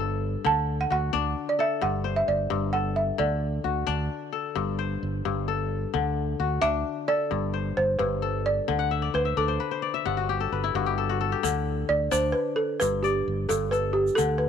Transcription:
Already playing: G1 G2 C5
0.00 A4
0.45 D2 D3 A5
0.81 F#5
0.90 D2 F#4 F#5
1.13 D2 D4
1.49 D5
1.59 A4 E5
1.81 G1 G2 F#5
2.04 C5
2.16 E5
2.28 G1 D5
2.50 G1 G2
2.73 A4 F#5
2.96 E5
3.18 D2 D3 D5
3.64 D2 F#4
3.87 D2 D4
4.33 A4
4.55 G1 G2
4.79 C5
5.03 G1
5.25 G1 G2
5.48 A4
5.94 D2 D3
6.40 D2 F#4
6.62 D2 D4 E5
7.08 A4 D5
7.31 G1 G2
7.54 C5
7.77 G1 C5
7.99 G1 G2 B4
8.22 A4
8.46 D5
8.68 D2 D3
8.79 F#5
8.91 E5
9.02 D5
9.14 D2 B4 C5
9.25 E5
9.37 D2 D4 A4 D5
9.48 C5
9.60 B4
9.71 C5
9.82 D5
9.94 E5
10.05 G1 G2 F#5
10.17 F#4
10.29 G4
10.40 A4
10.52 G1 B4
10.64 E4
10.75 G1 G2 F#4
10.86 G4
10.98 A4
11.09 F#4
11.21 A4
11.32 G4
11.43 D2 D3, shaker
11.89 D2 D5
12.12 D2 D4 C5, shaker
12.32 B4
12.56 A4
12.80 G1 G2 B4, shaker
13.03 G4 D5, shaker
13.28 G1
13.49 G1 G2 A4, shaker
13.71 A4 B4, shaker
13.93 G4
14.07 shaker
14.15 D2 D3 A4, shaker
14.38 B4

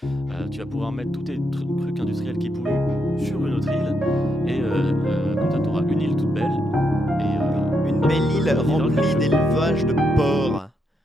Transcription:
0.02 C#2
0.39 G#2
0.71 C#3
1.03 F3
1.36 C#3
1.68 F3
2.02 G#2
2.35 F3
2.65 G#4 D#5
2.70 C#2
2.86 G#2
3.04 F3
3.21 G#2
3.37 C#3
3.56 G#2
3.67 D#5
3.72 F3
3.90 G#2
4.01 C#5
4.06 C#2 F4
4.23 G#2
4.40 F3
4.57 G#2
4.71 C#3 A#4
4.91 G#2
5.04 F3 C5
5.25 G#2
5.37 G#1 F4 C#5
5.57 G#2
5.73 F3
5.90 G#2
6.06 C#3
6.23 G#2
6.40 F3 G#5
6.57 G#2
6.73 C#2 G5
6.91 G#2
7.07 F3 F5
7.24 G#2
7.39 C#3 D#5
7.56 G#2
7.72 F3 C#5
7.90 G#2
8.02 D#2 G4 A#4
8.19 A#2
8.34 G3
8.51 A#2
8.66 D#3
8.84 A#2
8.97 G3 C#5
9.16 A#2
9.32 D#2 G4 D#5
9.49 A#2
9.66 G3
9.81 A#2
9.96 D#3 G5
10.13 A#2
10.29 G3
10.47 A#2

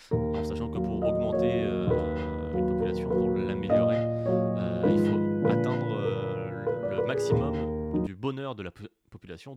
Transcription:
0.11 D#2 A#4
0.74 F#3 A#3 F#4
1.02 D#5
1.32 F#3 A#3 F#4 C#5
1.87 D#2 B4
2.53 F#3 A#3 F#4
2.80 A#4
3.10 F#3 A#3 F#4 B4
3.70 A#2 D#5
4.26 F#3 A#3 F#4 C#5
4.83 G#2 D#3 F3 F4 B4
5.42 A#2 D3 F3 F4 B4
6.05 A#4
6.67 B4
6.83 D5
6.98 B4
7.14 G#4
7.30 D#2 A#4
7.93 D#3 F#3 D#4

